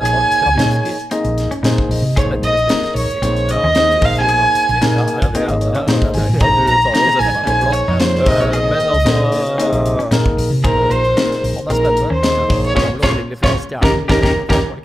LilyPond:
<<
  \new Staff \with { instrumentName = "Flute" } { \time 4/4 \key ees \dorian \tempo 4 = 113 aes'''4.~ aes'''16 r2 r16 | des'''8 ees'''4 des'''4 ees'''4 f'''16 aes'''16~ | aes'''4.~ aes'''16 r2 r16 | bes'''8 bes'''8 bes'''8 aes'''8 aes'''8 des'''8 c'''8 ees'''16 des'''16 |
ees'''2 r2 | bes''8 c'''4 r8 bes''8. c'''4 des'''16 | des'''16 r16 des'''16 r8 des'''16 r8 bes''16 r16 bes''16 bes''16 r16 bes''16 r8 | }
  \new Staff \with { instrumentName = "Violin" } { \time 4/4 \key ees \dorian aes''4.~ aes''16 r2 r16 | des''8 ees''4 des''4 ees''4 f''16 aes''16~ | aes''4.~ aes''16 r2 r16 | bes''8 bes''8 bes''8 aes''8 aes''8 des''8 c''8 ees''16 des''16 |
ees''2 r2 | bes'8 c''4 r8 bes'8. c''4 des''16 | des''16 r16 des''16 r8 des''16 r8 bes'16 r16 bes'16 bes'16 r16 bes'16 r8 | }
  \new Staff \with { instrumentName = "Tine electric piano" } { \time 4/4 \key ees \dorian <bes ees' aes' des''>8 r8 <bes ees' aes' des''>8 r8 <bes ees' aes' ees''>8 r8 <bes ees' aes' c'' aes''>8 ees''8 | <bes ees' aes' c''>8 r8 <bes ees' aes' bes'>8 r8 <bes ees' aes' c''>8 r8 <bes ees' aes' c''>8 <bes ees' aes' c''>8~ | <bes ees' aes' c''>8 r8 <bes ees' aes' bes'>8 r8 <bes ees' aes' ees''>8 des''8 <bes ees' aes' c'' ees''>8 aes''8 | <bes ees' aes' c''>8 r8 <bes ees' aes' c''>8 r8 <bes ees' aes' c''>8 r8 <bes ees' aes' des''>8 <bes ees' aes' c''>8~ |
<bes ees' aes' c''>8 r8 <bes ees' aes' c''>8 r8 <bes ees' aes' ees''>8 r8 <bes ees' aes' bes'>8 r8 | <bes ees' aes' c''>8 r8 <bes ees' aes' bes'>8 r8 <bes ees' aes' bes'>8 r8 <bes ees' aes' ees''>8 <bes ees' aes' des''>8 | <des' f' aes'>16 r16 <des' f' aes'>16 r8 <des' f' aes'>16 r8 <des' ees' g'>16 r16 <des' ees' g'>16 <des' ees' g'>16 r16 <des' ees' g'>16 r8 | }
  \new Staff \with { instrumentName = "Clean electric guitar" } { \time 4/4 \key ees \dorian aes'8 r8 ees'8 r8 c'8 r16 des'16 ees'8 r8 | aes'8 r8 ees'8 r8 c'8 r16 des'16 ees'8 r8 | aes'8 r8 ees'8 r8 c'8 r16 des'16 ees'8 r8 | aes'8 r8 ees'8 r8 des'8 r16 ees'16 f'8 r8 |
aes'8 r8 ees'8 r8 c'8 r16 des'16 ees'8 r8 | aes'8 r8 ees'8 r8 c'8 r16 des'16 ees'8 r8 | <bes des' f'>16 r16 <bes des' f'>16 r8 <bes des' f'>16 r8 <des' ees' g'>16 r16 <des' ees' g'>16 <des' ees' g'>16 r16 <des' ees' g'>16 r8 | }
  \new Staff \with { instrumentName = "Fingered electric bass" } { \clef bass \time 4/4 \key ees \dorian bes,,8 r16 des,16 bes,8 r8. bes,,8 r16 bes,16 r16 bes,,16 c16 | bes,,8 bes,,8 r8 bes,,16 r16 bes,,8. ees,8. bes,,8~ | bes,,8 r16 bes,,16 bes,8 r8. aes,,8 r16 bes,16 r16 aes,,16 bes,16 | bes,,8 bes,,8 r8 bes,,16 r16 bes,,8. f,8. bes,,8~ |
bes,,8 r16 des,16 bes,8 r8. bes,,8 r16 bes,16 r16 bes,,16 c16 | bes,,8 bes,,8 r8 bes,,16 r16 bes,,8. ees,8. bes,,8 | bes,,16 r16 bes,,16 r8 bes,,16 r8 ees,16 r16 ees,16 ees,16 r16 ees,16 r8 | }
  \new DrumStaff \with { instrumentName = "Drums" } \drummode { \time 4/4 hh8 hh16 hh16 <hh sn>8 hho16 hh16 hh16 hh16 <hh sn>16 hh16 <hh sn>16 bd16 hho8 | <hh bd>8 hh16 hh16 <hh sn>16 <hh sn>16 hho16 hh16 hh16 hh16 hh8 <hh sn>16 sn16 <hho bd>16 hh16 | hh8 hh16 hh16 <hh sn>16 sn16 hh16 <hh bd>16 hh16 hh16 hh16 hh16 <hh sn>16 bd16 hho8 | <hh bd>8 hh16 hh16 <hh sn>16 hh16 hho16 hh16 hh16 hh16 hh8 <hh sn>16 sn16 <hho bd>16 hh16 |
hh8 hh16 hh16 <hh sn>8 hho16 hh16 hh16 hh16 hh16 hh16 <hh sn>16 bd16 hho8 | <hh bd>8 hh16 hh16 <hh sn>16 <hh sn>16 hho16 hh16 hh16 hh16 hh8 <hh sn>8 <hho bd>16 hh16 | <bd sn>8 <bd sn>8 r16 <bd sn>8. <bd sn>8 <bd sn>16 <bd sn>16 r16 <bd sn>8. | }
>>